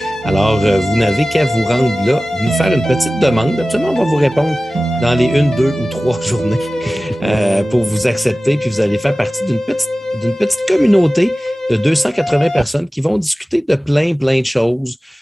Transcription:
Already playing: D2 B3 A4 B4 A5
0.25 D2 F5
0.62 B3 B4
0.97 A4 B4
1.35 A4 B4
1.72 B3 B4
2.09 A4 B4
2.46 E2 E5
2.84 E4 C5 G5
3.22 A4 C5 F5
3.58 A4 C5 E5
3.96 E4 C5 A5
4.32 G5
4.37 A4 C5
4.72 E2 F5
5.11 E5
5.17 E4 D5
5.52 D5
5.58 G#4 D5
5.92 B4
5.98 G#4 D5
6.38 E4 D5
6.82 G#4 D5
7.22 A2 E4 A4
7.26 C5
12.13 F5
12.57 C2 G5

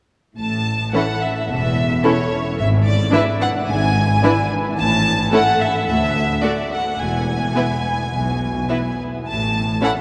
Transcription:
0.37 A1 A2 A5
0.93 E3 C#4 E4 A4 F#5
1.21 E5
1.49 E1 E2 E5
2.04 E3 C#4 E4 A4 C#5
2.58 G#1 G#2 E5
2.86 D5
3.12 E3 D4 E4 B4 E5
3.41 F#5
3.68 G#1 G#2 G#5
4.23 E3 D4 E4 B4
4.78 A1 A2 A5
5.32 A3 C#4 E4 A4 F#5
5.60 E5
5.87 D2 E5
6.43 A3 D4 F#4 A4 D5
6.72 F#5
6.99 E1 E2 G#5
7.56 E3 B3 E4 B4
8.12 B1 B2
8.69 E3 B3 E4 B4
9.26 A1 A2 A5
9.82 E3 C#4 E4 A4 F#5

